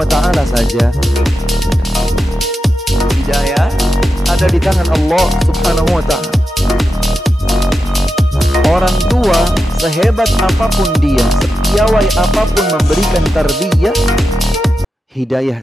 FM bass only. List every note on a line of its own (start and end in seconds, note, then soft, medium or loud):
0.00 0.32 F#1 loud
0.34 0.68 F#1 medium
0.93 1.24 C#2 medium
1.26 1.60 D#1 loud
1.62 1.71 D#1 medium
1.72 2.06 D#1 medium
2.08 2.40 D#1 loud
2.87 3.09 F#1 medium
3.10 3.45 D#1 loud
3.70 4.01 F#1 medium
4.03 4.37 F#1 loud
4.39 4.60 D#2 loud
4.62 4.94 C#2 loud
5.18 5.40 D#1 loud
5.41 5.75 D#1 medium
5.77 6.09 D#1 loud
6.57 6.78 F#1 loud
6.80 7.14 D#1 loud
7.39 7.70 F#1 medium
7.72 8.06 F#1 loud
8.31 8.63 C#2 medium
8.64 8.98 D#1 loud
9.00 9.09 D#1 loud
9.10 9.45 D#1 medium
9.47 9.78 D#1 medium
10.26 10.47 F#1 medium
10.49 10.83 D#1 loud
11.08 11.40 F#1 loud
11.41 11.75 F#1 medium
11.77 12.09 D#1 medium
12.11 12.55 D#1 loud
12.80 13.14 D#1 medium
13.16 13.47 D#1 loud
13.95 14.17 F#1 loud
14.18 14.52 D#1 loud
14.77 14.85 F#1 loud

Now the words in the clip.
wa taala saja hidayah ada di tangan Allah Subhanahu wa taala. Orang tua sehebat apa pun dia, sepiawai apa pun memberikan tarbiyah, hidayah